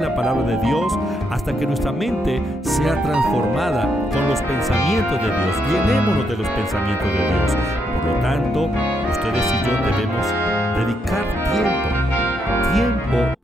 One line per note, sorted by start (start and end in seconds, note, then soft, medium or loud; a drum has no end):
0.00 0.33 D#3 medium
0.00 0.34 G3 medium
0.00 0.34 D4 medium
0.00 0.33 F4 medium
0.04 0.15 A#1 loud
0.04 0.24 D#3 medium
0.04 0.24 G3 medium
0.04 0.25 D4 medium
0.04 0.25 F4 medium
0.04 0.23 F5 medium
0.15 0.23 G1 medium
0.23 0.33 D#1 medium
0.23 0.34 G5 medium
0.33 0.43 C2 medium
0.33 0.53 C3 soft
0.33 0.91 C#3 medium
0.33 0.78 E3 soft
0.33 0.78 A#3 soft
0.33 0.92 A#3 medium
0.33 0.53 A#3 medium
0.33 0.79 C#4 medium
0.33 0.54 C#4 soft
0.33 0.91 E4 medium
0.33 0.54 E4 medium
0.33 0.52 E5 soft
0.43 0.53 A#1 medium
0.52 0.61 G1 medium
0.52 0.63 G5 medium
0.62 0.90 C#2 medium
0.62 0.82 C3 medium
0.62 0.82 A#3 medium
0.62 0.82 C#4 medium
0.62 0.83 E4 medium
0.62 0.82 A#5 medium
0.82 1.47 C6 medium
0.91 1.20 F2 medium
0.91 1.50 D#3 medium
0.91 1.11 F3 medium
0.91 1.13 G3 medium
0.91 1.50 G3 medium
0.91 1.13 G#3 soft
0.91 1.11 G#3 medium
0.91 2.08 G#3 medium
0.91 1.14 D#4 medium
0.91 1.12 D#4 medium
0.91 2.06 F4 medium
0.91 1.12 G4 medium
1.20 1.49 G2 loud
1.20 1.40 F3 medium
1.20 1.40 G#3 medium
1.20 1.40 D#4 medium
1.20 1.41 G4 medium
1.49 1.78 A#2 medium
1.49 1.69 A#2 medium
1.49 2.05 D3 medium
1.49 2.08 D3 medium
1.49 2.05 G#3 soft
1.49 1.69 G#3 medium
1.49 2.07 A#3 medium
1.49 2.06 C4 soft
1.49 1.70 D4 medium
1.49 1.70 F4 medium
1.78 2.07 F2 medium
1.78 1.98 A#2 medium
1.78 1.98 G#3 medium
1.78 1.98 D4 medium
1.78 1.99 F4 medium
2.07 2.36 D#2 loud
2.07 2.49 D#3 medium
2.07 2.27 D#3 medium
2.07 2.52 F3 medium
2.07 2.49 G3 medium
2.07 2.53 G3 medium
2.07 2.27 G3 medium
2.07 2.49 C4 medium
2.07 2.28 C4 medium
2.07 2.53 C4 medium
2.07 2.49 F4 medium
2.07 2.28 F4 medium
2.37 2.54 D2 loud
2.37 2.56 D#3 medium
2.37 2.57 G3 medium
2.37 2.57 C4 medium
2.37 2.57 F4 medium
2.54 muted upright bass stroke soft
2.65 2.94 C2 loud
2.65 2.85 C3 soft
2.65 2.87 E3 soft
2.65 3.24 E3 medium
2.65 2.86 G3 soft
2.65 2.87 A#3 soft
2.65 3.23 A#3 medium
2.65 2.86 A#3 medium
2.65 3.23 C4 medium
2.65 2.87 D4 medium
2.65 2.86 E4 medium
2.65 3.23 G4 medium
2.65 2.84 A#5 medium
2.85 2.95 D5 medium
2.94 3.23 E2 medium
2.94 3.14 C3 medium
2.94 3.14 G3 medium
2.94 3.14 A#3 medium
2.94 3.15 E4 medium
2.94 3.13 G5 medium
3.14 3.24 A#5 loud
3.24 3.52 F2 loud
3.24 3.82 D#3 medium
3.24 3.43 F3 medium
3.24 3.45 G3 medium
3.24 3.45 G#3 medium
3.24 4.39 G#3 medium
3.24 3.81 C4 medium
3.24 3.43 C4 medium
3.24 3.46 D#4 medium
3.24 3.44 D#4 medium
3.24 4.39 F4 medium
3.24 3.44 G#4 medium
3.24 3.43 G#5 medium
3.38 3.40 B4 soft
3.43 3.53 C5 medium
3.53 3.81 D#2 loud
3.53 3.72 F3 medium
3.53 3.72 C4 medium
3.53 3.72 D#4 medium
3.53 3.73 G#4 medium
3.53 3.71 D#5 medium
3.72 3.99 G#5 medium
3.82 3.92 A#1 medium
3.82 4.01 A#2 medium
3.82 4.40 D3 medium
3.82 4.01 F3 medium
3.82 4.03 G#3 medium
3.82 4.02 G#3 medium
3.82 4.40 A#3 medium
3.82 4.04 C4 soft
3.82 4.04 D4 medium
3.82 4.02 D4 medium
3.92 4.01 G#1 medium
4.01 4.10 F1 medium
4.11 4.39 D2 loud
4.11 4.30 A#2 medium
4.11 4.30 F3 medium
4.11 4.38 F3 medium
4.11 4.38 G#3 medium
4.11 4.30 G#3 medium
4.11 4.38 A#3 medium
4.11 4.38 D4 medium
4.11 4.30 D4 medium
4.11 4.39 F4 medium
4.11 4.39 G#4 medium
4.11 4.38 D5 loud
4.39 4.68 D#2 medium
4.39 4.59 D#3 medium
4.39 5.55 D#3 medium
4.39 4.59 G3 medium
4.39 5.55 G3 medium
4.39 4.66 A#3 medium
4.39 4.67 C4 medium
4.39 5.55 C4 medium
4.39 4.60 C4 medium
4.39 4.70 C4 medium
4.39 4.69 D#4 loud
4.39 5.55 F4 medium
4.39 4.60 F4 medium
4.39 4.70 G4 medium
4.39 4.69 A#4 medium
4.39 4.70 D#5 loud
4.58 4.68 D#3 medium
4.58 4.68 G3 medium
4.58 4.68 A#3 medium
4.58 4.68 C4 medium
4.58 4.68 F4 medium
4.67 4.97 F2 loud
4.67 4.88 D#3 medium
4.67 4.88 G3 medium
4.67 4.95 A#3 loud
4.67 4.95 C4 medium
4.67 4.88 C4 medium
4.67 4.96 F4 loud
4.67 4.89 F4 medium
4.67 4.95 G4 loud
4.67 4.96 A#4 medium
4.67 4.96 C5 medium
4.67 4.96 G5 loud
4.97 5.26 G2 medium
4.97 5.17 D#3 soft
4.97 5.17 G3 medium
4.97 5.14 A#3 medium
4.97 5.14 C4 medium
4.97 5.17 C4 medium
4.97 5.16 C4 medium
4.97 5.14 F4 medium
4.97 5.17 F4 medium
4.97 5.16 G4 medium
4.97 5.16 A#4 medium
4.97 5.16 F5 loud
5.15 5.25 A#3 medium
5.15 5.25 C4 medium
5.15 5.27 C4 medium
5.15 5.26 F4 medium
5.15 5.27 G4 medium
5.15 5.27 A#4 medium
5.15 5.27 F5 loud
5.25 5.55 F2 medium
5.25 5.45 D#3 medium
5.25 5.43 D#3 medium
5.25 5.45 G3 medium
5.25 5.43 G3 medium
5.25 5.44 A#3 medium
5.25 5.43 A#3 medium
5.25 5.44 C4 medium
5.25 5.46 C4 medium
5.25 5.43 C4 medium
5.25 5.45 C4 medium
5.25 5.44 D#4 medium
5.25 5.46 F4 medium
5.25 5.44 F4 medium
5.25 5.45 G4 medium
5.25 5.45 A#4 medium
5.25 5.45 D#5 loud
5.44 6.31 G#3 medium
5.44 6.14 B3 medium
5.44 6.32 C#4 medium
5.44 6.31 E4 loud
5.44 6.32 G#4 medium
5.44 6.14 B4 medium
5.44 6.32 E5 loud
5.55 5.84 C#2 loud
5.55 5.75 C#3 medium
5.55 6.13 C#3 medium
5.55 5.75 G#3 medium
5.55 7.85 G#3 medium
5.55 5.75 B3 medium
5.55 6.14 B3 medium
5.55 6.14 E4 medium
5.55 5.75 E4 medium
5.73 5.83 D#3 medium
5.73 5.84 G#3 medium
5.73 5.84 B3 medium
5.73 5.84 C#4 medium
5.73 5.84 E4 medium
5.84 6.12 G#2 loud
5.84 6.04 C#3 medium
5.84 6.04 G#3 medium
5.84 6.04 B3 medium
5.84 6.04 E4 medium
6.13 6.41 F#2 medium
6.13 6.71 E3 medium
6.13 6.32 F#3 soft
6.13 6.32 A#3 medium
6.13 7.85 A#3 medium
6.13 6.33 E4 medium
6.13 6.71 F#4 medium
6.13 6.33 G#4 medium
6.42 6.70 E2 loud
6.42 6.69 E3 medium
6.42 6.61 F#3 medium
6.42 6.69 A#3 medium
6.42 6.62 A#3 medium
6.42 6.69 C#4 medium
6.42 6.69 E4 medium
6.42 6.62 E4 medium
6.42 6.69 G#4 medium
6.42 6.62 G#4 medium
6.42 6.69 C#5 loud
6.70 6.99 D#2 medium
6.70 7.85 C3 medium
6.70 7.00 G3 medium
6.70 6.90 G#3 medium
6.70 7.00 C4 medium
6.70 6.90 C4 medium
6.70 7.00 D#4 medium
6.70 7.85 G4 medium
6.70 7.00 G4 medium
6.70 6.91 G4 medium
6.70 6.99 A#4 medium
6.70 6.91 A#4 medium
6.70 7.00 D#5 loud
7.00 7.28 D2 loud
7.00 7.19 G#3 medium
7.00 7.19 C4 medium
7.00 7.30 C4 medium
7.00 7.29 D#4 medium
7.00 7.30 D#4 medium
7.00 7.29 G4 medium
7.00 7.20 G4 medium
7.00 7.28 A#4 medium
7.00 7.20 A#4 medium
7.00 7.29 C5 medium
7.00 7.29 G5 loud
7.18 7.45 D#3 medium
7.18 7.45 G#3 medium
7.18 7.45 A#3 medium
7.18 7.46 C4 medium
7.18 7.46 G4 medium
7.28 7.57 C2 loud
7.28 7.48 G#3 soft
7.28 7.48 C4 soft
7.28 7.47 D4 medium
7.28 7.47 F4 medium
7.28 7.46 G4 medium
7.28 7.48 G4 medium
7.28 7.46 A#4 medium
7.28 7.49 A#4 medium
7.28 7.47 F5 loud
7.47 7.57 D#3 medium
7.47 7.76 G3 medium
7.47 7.57 G#3 medium
7.47 7.57 A#3 medium
7.47 7.76 C4 medium
7.47 7.57 C4 medium
7.47 7.58 D4 medium
7.47 7.76 D#4 medium
7.47 7.76 G4 medium
7.47 7.76 A#4 medium
7.47 7.76 D#5 loud
7.58 7.86 A#1 loud
7.58 7.77 G#3 medium
7.58 7.77 C4 medium
7.58 7.77 G4 medium
7.58 7.78 A#4 medium
7.76 8.35 G#3 medium
7.76 8.35 B3 medium
7.76 8.35 D#4 medium
7.76 8.35 F4 medium
7.76 8.35 G#4 medium
7.76 8.35 B4 medium
7.76 8.35 F5 loud
7.87 8.14 C#2 medium
7.87 8.06 C#3 medium
7.87 9.58 D#3 medium
7.87 8.85 B3 medium
7.87 8.06 B3 medium
7.87 8.85 C#4 medium
7.87 8.06 D#4 medium
7.87 9.58 F4 medium
7.87 8.07 F4 medium
8.05 8.15 D#3 medium
8.05 8.15 G#3 medium
8.05 8.15 B3 medium
8.05 8.15 C#4 medium
8.05 8.15 F4 medium
8.15 8.43 B1 loud
8.15 8.34 C#3 medium
8.15 8.35 B3 medium
8.15 8.35 D#4 medium
8.15 8.35 F4 medium
8.34 8.43 D#3 medium
8.34 8.43 G#3 medium
8.34 8.44 B3 medium
8.34 8.44 C#4 medium
8.34 8.44 F4 medium
8.44 8.72 G#1 loud
8.44 8.63 C#3 medium
8.44 8.64 B3 medium
8.44 8.64 D#4 medium
8.44 8.64 F4 medium
8.73 9.01 C#2 loud
8.73 8.92 C#3 medium
8.73 9.01 F3 medium
8.73 9.01 G#3 medium
8.73 8.92 B3 medium
8.73 9.01 B3 medium
8.73 9.01 C#4 medium
8.73 8.93 D#4 medium
8.73 8.93 F4 medium
8.73 9.01 F4 medium
8.73 9.01 G#4 medium
8.73 9.01 C#5 loud
9.02 9.30 D#2 medium
9.02 9.21 D#3 medium
9.02 9.59 G3 medium
9.02 9.21 G3 medium
9.02 9.32 G3 loud
9.02 9.32 A#3 medium
9.02 9.29 A#3 medium
9.02 9.59 D4 medium
9.02 9.21 D4 medium
9.02 9.32 D#4 medium
9.02 9.22 F4 medium
9.02 9.31 F4 medium
9.02 9.31 G4 medium
9.02 9.32 D#5 loud
9.31 9.59 F2 medium
9.31 9.50 D#3 medium
9.31 9.47 D#3 medium
9.31 9.47 G3 medium
9.31 9.50 G3 medium
9.31 9.58 A#3 medium
9.31 9.47 A#3 medium
9.31 9.58 D4 medium
9.31 9.50 D4 medium
9.31 9.47 D4 medium
9.31 9.48 F4 medium
9.31 9.51 F4 medium
9.31 9.58 F4 loud
9.31 9.58 G4 medium
9.31 9.59 A#4 medium
9.31 9.59 D5 loud
9.31 9.58 G5 loud
9.60 9.88 C2 loud
9.60 9.79 C3 soft
9.60 10.17 C#3 medium
9.60 9.77 G3 medium
9.60 10.17 A#3 medium
9.60 9.79 A#3 medium
9.60 9.77 A#3 medium
9.60 10.17 C4 medium
9.60 9.79 C#4 medium
9.60 9.78 C#4 medium
9.60 9.77 E4 medium
9.60 10.17 E4 medium
9.60 9.79 E4 medium
9.60 9.78 G4 medium
9.60 9.78 A#4 medium
9.60 9.78 E5 loud
9.77 9.87 E3 medium
9.77 9.87 G3 medium
9.77 9.87 A#3 medium
9.77 9.88 C4 medium
9.77 9.88 C#4 medium
9.77 9.89 C#4 medium
9.77 9.88 E4 medium
9.77 9.88 G4 medium
9.77 9.90 G4 medium
9.77 9.89 A#4 medium
9.77 9.89 E5 loud
9.88 10.16 G2 loud
9.88 10.08 C3 medium
9.88 9.97 G3 medium
9.88 9.97 A#3 medium
9.88 10.08 A#3 medium
9.88 9.98 A#3 medium
9.88 9.97 C#4 medium
9.88 10.08 C#4 medium
9.88 10.08 E4 medium
9.88 9.98 E4 medium
9.88 9.98 G4 medium
9.88 9.98 C#5 loud
10.06 10.89 G#3 loud
10.06 10.89 C4 medium
10.06 10.72 D#4 loud
10.06 10.89 F4 loud
10.06 10.90 G#4 medium
10.06 10.90 C5 medium
10.06 10.90 F5 loud
10.17 10.45 F2 medium
10.17 10.36 F3 medium
10.17 10.60 F3 medium
10.17 10.75 F3 medium
10.17 10.36 G#3 medium
10.17 10.61 G#3 medium
10.17 11.32 G#3 medium
10.17 10.61 C4 medium
10.17 10.37 D#4 medium
10.17 10.61 D#4 medium
10.17 10.75 D#4 medium
10.17 10.37 G4 medium
10.17 10.75 G#4 medium
10.17 10.61 G5 medium
10.46 10.74 G#2 loud
10.46 10.65 F3 medium
10.46 10.65 G#3 medium
10.46 10.66 D#4 medium
10.46 10.66 G4 medium
10.74 11.03 A#2 medium
10.74 10.94 A#2 soft
10.74 11.33 D3 medium
10.74 10.91 F3 medium
10.74 10.94 G#3 medium
10.74 10.91 A#3 medium
10.74 11.33 A#3 medium
10.74 10.91 C4 medium
10.74 10.91 D4 medium
10.74 10.95 D4 medium
10.74 13.04 F4 loud
10.74 10.95 F4 medium
10.74 10.91 G#4 medium
11.04 11.32 F2 loud
11.04 11.23 A#2 medium
11.04 11.31 F3 medium
11.04 11.23 G#3 medium
11.04 11.31 G#3 medium
11.04 11.32 A#3 medium
11.04 11.31 D4 medium
11.04 11.23 D4 medium
11.04 11.23 F4 medium
11.04 11.32 F4 medium
11.04 11.32 G#4 medium
11.04 11.32 D5 loud
11.32 11.60 D#2 loud
11.32 11.51 D#3 medium
11.32 12.47 D#3 medium
11.32 11.51 G3 medium
11.32 12.47 G3 medium
11.32 11.61 A#3 medium
11.32 11.52 C4 medium
11.32 11.60 C4 loud
11.32 12.47 C4 medium
11.32 11.62 C4 medium
11.32 11.62 D#4 loud
11.32 11.52 F4 medium
11.32 11.62 G4 medium
11.32 11.62 A#4 medium
11.32 11.62 D#5 loud
11.50 11.60 F3 medium
11.50 11.60 A#3 medium
11.50 11.60 C4 medium
11.50 11.60 D#4 medium
11.50 11.61 G4 medium
11.61 11.89 D2 loud
11.61 11.80 D#3 medium
11.61 11.80 G3 medium
11.61 11.88 A#3 medium
11.61 11.88 C4 medium
11.61 11.81 C4 medium
11.61 11.81 F4 medium
11.61 11.89 F4 medium
11.61 11.88 G4 medium
11.61 11.89 A#4 medium
11.61 11.89 C5 loud
11.61 11.89 G5 loud
11.90 12.18 C2 loud
11.90 12.09 D#3 soft
11.90 12.09 G3 medium
11.90 11.98 A#3 medium
11.90 11.98 C4 medium
11.90 12.09 C4 medium
11.90 12.00 C4 medium
11.90 11.98 F4 medium
11.90 12.09 F4 medium
11.90 12.00 G4 medium
11.90 12.00 A#4 medium
11.90 12.00 F5 loud
12.08 12.35 A#3 medium
12.08 12.35 C4 medium
12.08 12.36 C4 medium
12.08 12.35 F4 medium
12.08 12.36 G4 medium
12.08 12.36 A#4 loud
12.08 12.36 F5 loud
12.18 12.35 A#1 medium
12.18 12.38 D#3 medium
12.18 12.38 G3 medium
12.18 12.38 C4 medium
12.18 12.38 F4 medium
12.36 12.91 A#3 medium
12.36 12.91 C#4 medium
12.36 12.91 C#4 loud
12.36 12.91 F4 loud
12.36 12.91 G4 medium
12.36 12.91 A#4 medium
12.36 12.91 F5 loud
12.36 muted upright bass stroke soft
12.47 12.75 G1 loud
12.47 12.66 G2 medium
12.47 13.04 C#3 medium
12.47 12.66 F3 medium
12.47 12.90 G3 medium
12.47 13.35 G3 medium
12.47 12.91 A#3 medium
12.47 12.67 A#3 medium
12.47 13.35 A#3 medium
12.47 12.91 C#4 medium
12.47 12.67 C#4 medium
12.47 12.91 F4 medium
12.47 12.91 G4 medium
12.75 13.03 A#1 loud
12.75 12.95 G2 medium
12.75 12.95 F3 medium
12.75 12.96 A#3 medium
12.75 12.96 C#4 medium
12.95 13.05 C#4 medium
12.95 13.05 D#4 medium
12.95 13.05 F4 medium
12.95 13.05 G#4 medium
12.95 13.05 D#5 medium
13.04 13.32 C2 medium
13.04 13.35 C3 medium
13.04 13.24 C3 soft
13.04 13.24 G3 soft
13.04 13.35 G3 medium
13.04 13.35 A#3 medium
13.04 13.25 A#3 medium
13.04 13.35 C4 medium
13.04 13.35 E4 medium
13.04 13.25 E4 medium
13.04 13.35 G4 medium
13.04 13.35 A#4 medium
13.04 13.35 E5 medium